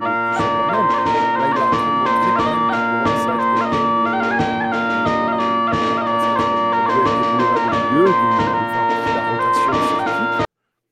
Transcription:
Already playing: A#2 A#3
0.06 F5
0.36 D5 G5, concert bass drum, snare
0.69 F5, snare
0.73 C5
0.89 snare
0.94 D5
0.98 C5
1.05 A#4, concert bass drum, snare
1.22 snare
1.36 A#4 C5, snare
1.52 C5 D5, snare
1.72 D5, concert bass drum, snare
2.05 C5, snare
2.22 snare
2.36 D5 F5, concert bass drum, snare
2.46 D#5
2.53 D5
2.69 F5 G5, snare
3.05 D5, concert bass drum, snare
3.28 D5 F5
3.39 C5, snare
3.56 snare
3.61 F5
3.65 D#5
3.72 D5, concert bass drum, snare
4.05 F5, snare
4.13 G5
4.20 F5, snare
4.31 G#5
4.38 G5, concert bass drum, snare
4.61 G5 A5
4.72 F5, snare
4.89 snare
5.06 D#5, concert bass drum, snare
5.28 F5
5.33 D#5
5.39 D5, snare
5.68 F5
5.72 D5, concert bass drum, snare
5.97 F5
6.02 D#5
6.06 D5, snare
6.22 snare
6.36 C5 D5, concert bass drum, snare
6.55 snare
6.72 A#4, snare
6.86 C5 D5, snare
7.05 D5, concert bass drum, snare
7.22 snare
7.39 C5, snare
7.56 A#4, snare
7.68 D5 F5, concert bass drum, snare
8.05 C5, snare
8.39 A#4, concert bass drum, snare
8.47 C5
8.54 A#4
8.72 snare
8.89 snare
9.06 concert bass drum, snare
9.39 C5, snare
9.56 snare
9.68 D5 F5
9.73 concert bass drum, snare
9.99 G5
10.06 F5, snare
10.39 D#5, concert bass drum, snare

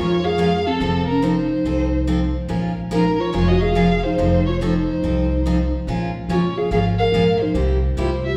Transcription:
Already playing: F2 F3 G#3 C#4 F4 A#4
0.00 C#5
0.24 G#4 F5
0.38 F3 G#3 C#4 F4 A#4
0.67 C4 A4
0.80 F1 F3 C4 D#4 A4
1.07 C#4 A#4
1.22 F3 C4 D#4 A4 C5
1.65 C2 F3 C4 D#4 A4
2.07 F3 C4 D#4 A4
2.48 A#1 F3 G#3 C#4 F4 A#4
2.91 F3 G#3 C#4 D#4 F4 A#4
3.19 F4 C#5
3.33 F1 F3 G#3 C#4 F4 A#4 C#5
3.48 F#4 D#5
3.61 G#4 F5
3.75 F3 G#3 C#4 F4 A#4
4.03 D#4 C5
4.18 F1 F3 C4 D#4 A4
4.46 F4 C#5
4.61 F3 C4 D#4 A4 C5
5.03 C2 F3 C4 D#4 A4
5.46 F3 C4 D#4 A4
5.87 A#1 F3 G#3 C#4 F4 A#4
6.28 F#1 F3 G#3 C#4 F4 F#4 A#4 C#5
6.36 F4
6.58 G#4 F5
6.71 G#1 F3 G#3 C#4 F4 G#4 A#4 F5
6.98 A#4 F5
7.12 A#1 F3 G#3 C#4 F4 A#4
7.40 D#4 C5
7.54 C2 C3 G3 A#3 E4 G4
7.97 C2 C3 G3 A#3 E4 G4 C5
8.01 F4
8.26 G4 E5

